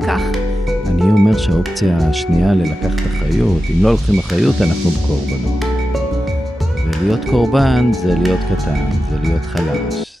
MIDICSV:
0, 0, Header, 1, 7, 480
1, 0, Start_track
1, 0, Key_signature, 2, "minor"
1, 0, Tempo, 659341
1, 1688, Time_signature, 4, 2, 24, 8
1, 7308, End_track
2, 0, Start_track
2, 0, Title_t, "Nylon-string guitar"
2, 0, Program_c, 0, 24
2, 14, Note_on_c, 0, 69, 100
2, 249, Note_off_c, 0, 69, 0
2, 252, Note_on_c, 0, 71, 102
2, 484, Note_off_c, 0, 71, 0
2, 493, Note_on_c, 0, 71, 105
2, 730, Note_off_c, 0, 71, 0
2, 733, Note_on_c, 0, 69, 99
2, 970, Note_off_c, 0, 69, 0
2, 973, Note_on_c, 0, 71, 98
2, 1194, Note_off_c, 0, 71, 0
2, 1214, Note_on_c, 0, 67, 86
2, 1278, Note_off_c, 0, 67, 0
2, 1452, Note_on_c, 0, 66, 75
2, 2141, Note_off_c, 0, 66, 0
2, 4092, Note_on_c, 0, 69, 85
2, 4326, Note_off_c, 0, 69, 0
2, 4329, Note_on_c, 0, 73, 114
2, 4807, Note_off_c, 0, 73, 0
2, 4810, Note_on_c, 0, 71, 100
2, 5181, Note_off_c, 0, 71, 0
2, 5181, Note_on_c, 0, 69, 100
2, 5293, Note_off_c, 0, 69, 0
2, 5293, Note_on_c, 0, 69, 82
2, 5919, Note_off_c, 0, 69, 0
2, 5919, Note_on_c, 0, 67, 82
2, 6221, Note_off_c, 0, 67, 0
2, 6979, Note_on_c, 0, 71, 89
2, 7308, Note_off_c, 0, 71, 0
2, 7308, End_track
3, 0, Start_track
3, 0, Title_t, "FM electric piano"
3, 0, Program_c, 1, 5
3, 0, Note_on_c, 1, 55, 95
3, 0, Note_on_c, 1, 59, 84
3, 0, Note_on_c, 1, 62, 83
3, 0, Note_on_c, 1, 78, 106
3, 96, Note_off_c, 1, 55, 0
3, 100, Note_off_c, 1, 59, 0
3, 103, Note_off_c, 1, 62, 0
3, 107, Note_off_c, 1, 78, 0
3, 120, Note_on_c, 1, 55, 98
3, 126, Note_on_c, 1, 59, 85
3, 133, Note_on_c, 1, 62, 80
3, 141, Note_on_c, 1, 66, 107
3, 576, Note_off_c, 1, 55, 0
3, 579, Note_off_c, 1, 59, 0
3, 582, Note_off_c, 1, 62, 0
3, 586, Note_off_c, 1, 66, 0
3, 602, Note_on_c, 1, 55, 83
3, 609, Note_on_c, 1, 59, 74
3, 616, Note_on_c, 1, 62, 72
3, 623, Note_on_c, 1, 67, 86
3, 665, Note_off_c, 1, 55, 0
3, 668, Note_off_c, 1, 59, 0
3, 672, Note_off_c, 1, 62, 0
3, 675, Note_off_c, 1, 67, 0
3, 957, Note_on_c, 1, 55, 75
3, 963, Note_on_c, 1, 59, 69
3, 970, Note_on_c, 1, 62, 74
3, 977, Note_on_c, 1, 66, 85
3, 1297, Note_off_c, 1, 55, 0
3, 1300, Note_off_c, 1, 59, 0
3, 1303, Note_off_c, 1, 62, 0
3, 1307, Note_off_c, 1, 66, 0
3, 1321, Note_on_c, 1, 55, 70
3, 1329, Note_on_c, 1, 59, 66
3, 1335, Note_on_c, 1, 62, 63
3, 1341, Note_on_c, 1, 66, 81
3, 1384, Note_off_c, 1, 55, 0
3, 1388, Note_off_c, 1, 59, 0
3, 1391, Note_off_c, 1, 62, 0
3, 1394, Note_off_c, 1, 66, 0
3, 1673, Note_on_c, 1, 55, 86
3, 1681, Note_on_c, 1, 59, 79
3, 1689, Note_on_c, 1, 62, 90
3, 1694, Note_on_c, 1, 66, 95
3, 2015, Note_off_c, 1, 55, 0
3, 2019, Note_off_c, 1, 59, 0
3, 2022, Note_off_c, 1, 62, 0
3, 2025, Note_off_c, 1, 66, 0
3, 2040, Note_on_c, 1, 55, 97
3, 2046, Note_on_c, 1, 59, 85
3, 2053, Note_on_c, 1, 62, 86
3, 2060, Note_on_c, 1, 66, 107
3, 2496, Note_off_c, 1, 55, 0
3, 2499, Note_off_c, 1, 59, 0
3, 2502, Note_off_c, 1, 62, 0
3, 2506, Note_off_c, 1, 66, 0
3, 2520, Note_on_c, 1, 55, 80
3, 2527, Note_on_c, 1, 59, 78
3, 2533, Note_on_c, 1, 62, 69
3, 2539, Note_on_c, 1, 67, 86
3, 2584, Note_off_c, 1, 55, 0
3, 2587, Note_off_c, 1, 59, 0
3, 2591, Note_off_c, 1, 62, 0
3, 2593, Note_off_c, 1, 67, 0
3, 3239, Note_on_c, 1, 55, 90
3, 3245, Note_on_c, 1, 59, 87
3, 3253, Note_on_c, 1, 62, 87
3, 3259, Note_on_c, 1, 66, 99
3, 3333, Note_off_c, 1, 55, 0
3, 3337, Note_off_c, 1, 59, 0
3, 3340, Note_off_c, 1, 62, 0
3, 3343, Note_off_c, 1, 66, 0
3, 3356, Note_on_c, 1, 55, 91
3, 3363, Note_on_c, 1, 59, 86
3, 3371, Note_on_c, 1, 62, 82
3, 3377, Note_on_c, 1, 66, 101
3, 3574, Note_off_c, 1, 55, 0
3, 3578, Note_off_c, 1, 59, 0
3, 3581, Note_off_c, 1, 62, 0
3, 3584, Note_off_c, 1, 66, 0
3, 3594, Note_on_c, 1, 57, 91
3, 3602, Note_on_c, 1, 61, 87
3, 3608, Note_on_c, 1, 62, 82
3, 3615, Note_on_c, 1, 66, 100
3, 3935, Note_off_c, 1, 57, 0
3, 3939, Note_off_c, 1, 61, 0
3, 3942, Note_off_c, 1, 62, 0
3, 3946, Note_off_c, 1, 66, 0
3, 3956, Note_on_c, 1, 57, 94
3, 3964, Note_on_c, 1, 61, 92
3, 3969, Note_on_c, 1, 62, 88
3, 3976, Note_on_c, 1, 66, 105
3, 4414, Note_off_c, 1, 57, 0
3, 4418, Note_off_c, 1, 61, 0
3, 4421, Note_off_c, 1, 62, 0
3, 4424, Note_off_c, 1, 66, 0
3, 4440, Note_on_c, 1, 57, 81
3, 4447, Note_on_c, 1, 61, 76
3, 4453, Note_on_c, 1, 62, 77
3, 4460, Note_on_c, 1, 69, 91
3, 4504, Note_off_c, 1, 57, 0
3, 4507, Note_off_c, 1, 61, 0
3, 4510, Note_off_c, 1, 62, 0
3, 4514, Note_off_c, 1, 69, 0
3, 5162, Note_on_c, 1, 57, 92
3, 5169, Note_on_c, 1, 61, 90
3, 5178, Note_on_c, 1, 62, 86
3, 5183, Note_on_c, 1, 66, 101
3, 5255, Note_off_c, 1, 57, 0
3, 5258, Note_off_c, 1, 61, 0
3, 5263, Note_off_c, 1, 62, 0
3, 5266, Note_off_c, 1, 66, 0
3, 5275, Note_on_c, 1, 57, 90
3, 5282, Note_on_c, 1, 61, 85
3, 5290, Note_on_c, 1, 62, 80
3, 5297, Note_on_c, 1, 66, 100
3, 5493, Note_off_c, 1, 57, 0
3, 5497, Note_off_c, 1, 61, 0
3, 5501, Note_off_c, 1, 62, 0
3, 5504, Note_off_c, 1, 66, 0
3, 5515, Note_on_c, 1, 57, 89
3, 5523, Note_on_c, 1, 61, 87
3, 5530, Note_on_c, 1, 64, 87
3, 5537, Note_on_c, 1, 80, 111
3, 5856, Note_off_c, 1, 57, 0
3, 5860, Note_off_c, 1, 61, 0
3, 5863, Note_off_c, 1, 64, 0
3, 5867, Note_off_c, 1, 80, 0
3, 5882, Note_on_c, 1, 57, 96
3, 5890, Note_on_c, 1, 61, 86
3, 5895, Note_on_c, 1, 64, 86
3, 5903, Note_on_c, 1, 80, 100
3, 6337, Note_off_c, 1, 57, 0
3, 6341, Note_off_c, 1, 61, 0
3, 6344, Note_off_c, 1, 64, 0
3, 6348, Note_off_c, 1, 80, 0
3, 6364, Note_on_c, 1, 57, 81
3, 6371, Note_on_c, 1, 61, 77
3, 6377, Note_on_c, 1, 64, 74
3, 6385, Note_on_c, 1, 69, 92
3, 6426, Note_off_c, 1, 57, 0
3, 6429, Note_off_c, 1, 61, 0
3, 6433, Note_off_c, 1, 64, 0
3, 6436, Note_off_c, 1, 69, 0
3, 7080, Note_on_c, 1, 57, 96
3, 7087, Note_on_c, 1, 61, 89
3, 7095, Note_on_c, 1, 64, 85
3, 7102, Note_on_c, 1, 68, 106
3, 7174, Note_off_c, 1, 57, 0
3, 7177, Note_off_c, 1, 61, 0
3, 7181, Note_off_c, 1, 64, 0
3, 7185, Note_off_c, 1, 68, 0
3, 7199, Note_on_c, 1, 57, 96
3, 7205, Note_on_c, 1, 61, 88
3, 7213, Note_on_c, 1, 64, 83
3, 7219, Note_on_c, 1, 68, 101
3, 7308, Note_off_c, 1, 57, 0
3, 7308, Note_off_c, 1, 61, 0
3, 7308, Note_off_c, 1, 64, 0
3, 7308, Note_off_c, 1, 68, 0
3, 7308, End_track
4, 0, Start_track
4, 0, Title_t, "Analog synth pad"
4, 0, Program_c, 2, 89
4, 3605, Note_on_c, 2, 59, 77
4, 3606, Note_on_c, 2, 57, 76
4, 5507, Note_off_c, 2, 59, 0
4, 5528, Note_on_c, 2, 52, 86
4, 5528, Note_on_c, 2, 80, 72
4, 5529, Note_on_c, 2, 66, 90
4, 7308, Note_off_c, 2, 52, 0
4, 7308, Note_off_c, 2, 57, 0
4, 7308, Note_off_c, 2, 66, 0
4, 7308, Note_off_c, 2, 80, 0
4, 7308, End_track
5, 0, Start_track
5, 0, Title_t, "Sub bass"
5, 0, Program_c, 3, 38
5, 128, Note_on_c, 3, 28, 85
5, 564, Note_off_c, 3, 28, 0
5, 608, Note_on_c, 3, 28, 101
5, 699, Note_off_c, 3, 28, 0
5, 966, Note_on_c, 3, 33, 96
5, 1062, Note_off_c, 3, 33, 0
5, 1088, Note_on_c, 3, 28, 87
5, 1179, Note_off_c, 3, 28, 0
5, 1446, Note_on_c, 3, 35, 75
5, 1542, Note_off_c, 3, 35, 0
5, 1686, Note_on_c, 3, 28, 101
5, 1782, Note_off_c, 3, 28, 0
5, 2049, Note_on_c, 3, 28, 81
5, 2484, Note_off_c, 3, 28, 0
5, 2530, Note_on_c, 3, 28, 97
5, 2884, Note_on_c, 3, 35, 101
5, 2895, Note_off_c, 3, 28, 0
5, 2981, Note_off_c, 3, 35, 0
5, 3606, Note_on_c, 3, 35, 99
5, 3702, Note_off_c, 3, 35, 0
5, 3968, Note_on_c, 3, 35, 82
5, 4404, Note_off_c, 3, 35, 0
5, 4449, Note_on_c, 3, 35, 100
5, 4539, Note_off_c, 3, 35, 0
5, 4807, Note_on_c, 3, 40, 94
5, 4902, Note_off_c, 3, 40, 0
5, 4929, Note_on_c, 3, 35, 87
5, 5019, Note_off_c, 3, 35, 0
5, 5286, Note_on_c, 3, 30, 85
5, 5382, Note_off_c, 3, 30, 0
5, 5526, Note_on_c, 3, 30, 97
5, 5622, Note_off_c, 3, 30, 0
5, 5890, Note_on_c, 3, 30, 87
5, 6325, Note_off_c, 3, 30, 0
5, 6368, Note_on_c, 3, 30, 98
5, 6724, Note_on_c, 3, 37, 94
5, 6735, Note_off_c, 3, 30, 0
5, 6821, Note_off_c, 3, 37, 0
5, 7308, End_track
6, 0, Start_track
6, 0, Title_t, "Riser"
6, 0, Program_c, 4, 103
6, 0, Note_on_c, 4, 60, 68
6, 3607, Note_off_c, 4, 60, 0
6, 7308, End_track
7, 0, Start_track
7, 0, Title_t, "Drums"
7, 6, Note_on_c, 9, 63, 79
7, 7, Note_on_c, 9, 36, 97
7, 15, Note_on_c, 9, 82, 72
7, 79, Note_off_c, 9, 63, 0
7, 80, Note_off_c, 9, 36, 0
7, 88, Note_off_c, 9, 82, 0
7, 132, Note_on_c, 9, 75, 78
7, 138, Note_on_c, 9, 82, 38
7, 204, Note_off_c, 9, 75, 0
7, 211, Note_off_c, 9, 82, 0
7, 248, Note_on_c, 9, 26, 90
7, 254, Note_on_c, 9, 82, 31
7, 320, Note_off_c, 9, 26, 0
7, 327, Note_off_c, 9, 82, 0
7, 487, Note_on_c, 9, 75, 70
7, 490, Note_on_c, 9, 64, 73
7, 494, Note_on_c, 9, 82, 65
7, 560, Note_off_c, 9, 75, 0
7, 562, Note_off_c, 9, 64, 0
7, 567, Note_off_c, 9, 82, 0
7, 605, Note_on_c, 9, 63, 57
7, 618, Note_on_c, 9, 82, 41
7, 678, Note_off_c, 9, 63, 0
7, 691, Note_off_c, 9, 82, 0
7, 733, Note_on_c, 9, 82, 28
7, 806, Note_off_c, 9, 82, 0
7, 851, Note_on_c, 9, 75, 71
7, 924, Note_off_c, 9, 75, 0
7, 960, Note_on_c, 9, 64, 76
7, 967, Note_on_c, 9, 36, 94
7, 974, Note_on_c, 9, 82, 67
7, 1033, Note_off_c, 9, 64, 0
7, 1040, Note_off_c, 9, 36, 0
7, 1047, Note_off_c, 9, 82, 0
7, 1097, Note_on_c, 9, 82, 43
7, 1170, Note_off_c, 9, 82, 0
7, 1206, Note_on_c, 9, 26, 93
7, 1206, Note_on_c, 9, 75, 82
7, 1213, Note_on_c, 9, 82, 32
7, 1279, Note_off_c, 9, 26, 0
7, 1279, Note_off_c, 9, 75, 0
7, 1286, Note_off_c, 9, 82, 0
7, 1338, Note_on_c, 9, 63, 73
7, 1411, Note_off_c, 9, 63, 0
7, 1447, Note_on_c, 9, 36, 51
7, 1455, Note_on_c, 9, 82, 72
7, 1520, Note_off_c, 9, 36, 0
7, 1528, Note_off_c, 9, 82, 0
7, 1570, Note_on_c, 9, 75, 75
7, 1577, Note_on_c, 9, 82, 41
7, 1643, Note_off_c, 9, 75, 0
7, 1650, Note_off_c, 9, 82, 0
7, 1695, Note_on_c, 9, 82, 29
7, 1768, Note_off_c, 9, 82, 0
7, 1923, Note_on_c, 9, 63, 91
7, 1929, Note_on_c, 9, 75, 81
7, 1936, Note_on_c, 9, 82, 78
7, 1996, Note_off_c, 9, 63, 0
7, 2002, Note_off_c, 9, 75, 0
7, 2008, Note_off_c, 9, 82, 0
7, 2059, Note_on_c, 9, 82, 41
7, 2132, Note_off_c, 9, 82, 0
7, 2169, Note_on_c, 9, 26, 98
7, 2176, Note_on_c, 9, 82, 32
7, 2242, Note_off_c, 9, 26, 0
7, 2248, Note_off_c, 9, 82, 0
7, 2291, Note_on_c, 9, 75, 78
7, 2363, Note_off_c, 9, 75, 0
7, 2413, Note_on_c, 9, 82, 70
7, 2414, Note_on_c, 9, 64, 86
7, 2486, Note_off_c, 9, 82, 0
7, 2487, Note_off_c, 9, 64, 0
7, 2531, Note_on_c, 9, 36, 60
7, 2534, Note_on_c, 9, 63, 56
7, 2539, Note_on_c, 9, 82, 39
7, 2603, Note_off_c, 9, 36, 0
7, 2607, Note_off_c, 9, 63, 0
7, 2612, Note_off_c, 9, 82, 0
7, 2648, Note_on_c, 9, 75, 79
7, 2655, Note_on_c, 9, 82, 30
7, 2721, Note_off_c, 9, 75, 0
7, 2727, Note_off_c, 9, 82, 0
7, 2881, Note_on_c, 9, 64, 87
7, 2894, Note_on_c, 9, 82, 69
7, 2954, Note_off_c, 9, 64, 0
7, 2967, Note_off_c, 9, 82, 0
7, 3013, Note_on_c, 9, 75, 83
7, 3020, Note_on_c, 9, 82, 43
7, 3086, Note_off_c, 9, 75, 0
7, 3092, Note_off_c, 9, 82, 0
7, 3129, Note_on_c, 9, 26, 98
7, 3136, Note_on_c, 9, 82, 31
7, 3202, Note_off_c, 9, 26, 0
7, 3209, Note_off_c, 9, 82, 0
7, 3249, Note_on_c, 9, 63, 82
7, 3251, Note_on_c, 9, 36, 92
7, 3322, Note_off_c, 9, 63, 0
7, 3323, Note_off_c, 9, 36, 0
7, 3368, Note_on_c, 9, 75, 89
7, 3374, Note_on_c, 9, 82, 77
7, 3440, Note_off_c, 9, 75, 0
7, 3447, Note_off_c, 9, 82, 0
7, 3500, Note_on_c, 9, 82, 42
7, 3573, Note_off_c, 9, 82, 0
7, 3607, Note_on_c, 9, 36, 115
7, 3615, Note_on_c, 9, 82, 44
7, 3680, Note_off_c, 9, 36, 0
7, 3688, Note_off_c, 9, 82, 0
7, 3738, Note_on_c, 9, 82, 22
7, 3811, Note_off_c, 9, 82, 0
7, 3843, Note_on_c, 9, 63, 92
7, 3847, Note_on_c, 9, 75, 79
7, 3854, Note_on_c, 9, 82, 81
7, 3916, Note_off_c, 9, 63, 0
7, 3920, Note_off_c, 9, 75, 0
7, 3927, Note_off_c, 9, 82, 0
7, 3979, Note_on_c, 9, 82, 34
7, 4052, Note_off_c, 9, 82, 0
7, 4089, Note_on_c, 9, 26, 102
7, 4095, Note_on_c, 9, 82, 42
7, 4161, Note_off_c, 9, 26, 0
7, 4168, Note_off_c, 9, 82, 0
7, 4214, Note_on_c, 9, 75, 78
7, 4220, Note_on_c, 9, 82, 21
7, 4286, Note_off_c, 9, 75, 0
7, 4293, Note_off_c, 9, 82, 0
7, 4324, Note_on_c, 9, 64, 88
7, 4336, Note_on_c, 9, 82, 75
7, 4397, Note_off_c, 9, 64, 0
7, 4409, Note_off_c, 9, 82, 0
7, 4449, Note_on_c, 9, 63, 65
7, 4460, Note_on_c, 9, 82, 30
7, 4522, Note_off_c, 9, 63, 0
7, 4532, Note_off_c, 9, 82, 0
7, 4567, Note_on_c, 9, 36, 119
7, 4568, Note_on_c, 9, 75, 75
7, 4574, Note_on_c, 9, 82, 42
7, 4640, Note_off_c, 9, 36, 0
7, 4640, Note_off_c, 9, 75, 0
7, 4647, Note_off_c, 9, 82, 0
7, 4698, Note_on_c, 9, 82, 21
7, 4771, Note_off_c, 9, 82, 0
7, 4807, Note_on_c, 9, 36, 106
7, 4808, Note_on_c, 9, 64, 93
7, 4813, Note_on_c, 9, 82, 78
7, 4880, Note_off_c, 9, 36, 0
7, 4880, Note_off_c, 9, 64, 0
7, 4886, Note_off_c, 9, 82, 0
7, 4930, Note_on_c, 9, 75, 84
7, 4937, Note_on_c, 9, 82, 34
7, 5003, Note_off_c, 9, 75, 0
7, 5009, Note_off_c, 9, 82, 0
7, 5046, Note_on_c, 9, 26, 102
7, 5053, Note_on_c, 9, 82, 44
7, 5119, Note_off_c, 9, 26, 0
7, 5125, Note_off_c, 9, 82, 0
7, 5170, Note_on_c, 9, 60, 70
7, 5170, Note_on_c, 9, 63, 80
7, 5177, Note_on_c, 9, 82, 23
7, 5242, Note_off_c, 9, 60, 0
7, 5242, Note_off_c, 9, 63, 0
7, 5250, Note_off_c, 9, 82, 0
7, 5286, Note_on_c, 9, 75, 85
7, 5287, Note_on_c, 9, 36, 60
7, 5292, Note_on_c, 9, 82, 82
7, 5358, Note_off_c, 9, 75, 0
7, 5360, Note_off_c, 9, 36, 0
7, 5365, Note_off_c, 9, 82, 0
7, 5418, Note_on_c, 9, 82, 32
7, 5490, Note_off_c, 9, 82, 0
7, 5527, Note_on_c, 9, 36, 117
7, 5535, Note_on_c, 9, 82, 46
7, 5600, Note_off_c, 9, 36, 0
7, 5608, Note_off_c, 9, 82, 0
7, 5651, Note_on_c, 9, 75, 79
7, 5658, Note_on_c, 9, 82, 22
7, 5724, Note_off_c, 9, 75, 0
7, 5731, Note_off_c, 9, 82, 0
7, 5769, Note_on_c, 9, 63, 98
7, 5775, Note_on_c, 9, 82, 81
7, 5842, Note_off_c, 9, 63, 0
7, 5848, Note_off_c, 9, 82, 0
7, 5899, Note_on_c, 9, 82, 33
7, 5972, Note_off_c, 9, 82, 0
7, 6009, Note_on_c, 9, 26, 106
7, 6009, Note_on_c, 9, 75, 80
7, 6015, Note_on_c, 9, 82, 45
7, 6081, Note_off_c, 9, 26, 0
7, 6081, Note_off_c, 9, 75, 0
7, 6088, Note_off_c, 9, 82, 0
7, 6138, Note_on_c, 9, 82, 21
7, 6211, Note_off_c, 9, 82, 0
7, 6246, Note_on_c, 9, 60, 55
7, 6246, Note_on_c, 9, 64, 78
7, 6255, Note_on_c, 9, 82, 73
7, 6319, Note_off_c, 9, 60, 0
7, 6319, Note_off_c, 9, 64, 0
7, 6328, Note_off_c, 9, 82, 0
7, 6372, Note_on_c, 9, 75, 78
7, 6374, Note_on_c, 9, 63, 74
7, 6379, Note_on_c, 9, 82, 33
7, 6445, Note_off_c, 9, 75, 0
7, 6447, Note_off_c, 9, 63, 0
7, 6452, Note_off_c, 9, 82, 0
7, 6488, Note_on_c, 9, 36, 127
7, 6497, Note_on_c, 9, 82, 46
7, 6561, Note_off_c, 9, 36, 0
7, 6570, Note_off_c, 9, 82, 0
7, 6620, Note_on_c, 9, 82, 22
7, 6693, Note_off_c, 9, 82, 0
7, 6730, Note_on_c, 9, 75, 77
7, 6731, Note_on_c, 9, 64, 96
7, 6737, Note_on_c, 9, 82, 80
7, 6803, Note_off_c, 9, 64, 0
7, 6803, Note_off_c, 9, 75, 0
7, 6810, Note_off_c, 9, 82, 0
7, 6861, Note_on_c, 9, 82, 36
7, 6934, Note_off_c, 9, 82, 0
7, 6970, Note_on_c, 9, 26, 104
7, 6976, Note_on_c, 9, 82, 47
7, 7042, Note_off_c, 9, 26, 0
7, 7049, Note_off_c, 9, 82, 0
7, 7092, Note_on_c, 9, 63, 89
7, 7093, Note_on_c, 9, 75, 78
7, 7100, Note_on_c, 9, 82, 24
7, 7165, Note_off_c, 9, 63, 0
7, 7166, Note_off_c, 9, 75, 0
7, 7173, Note_off_c, 9, 82, 0
7, 7214, Note_on_c, 9, 82, 92
7, 7287, Note_off_c, 9, 82, 0
7, 7308, End_track
0, 0, End_of_file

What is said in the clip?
כך. אני אומר שהאופציה השנייה ללקחת אחריות, אם לא לוקחים אחריות, אנחנו בקורבנות. ולהיות קורבן זה להיות קטן, זה להיות חלש,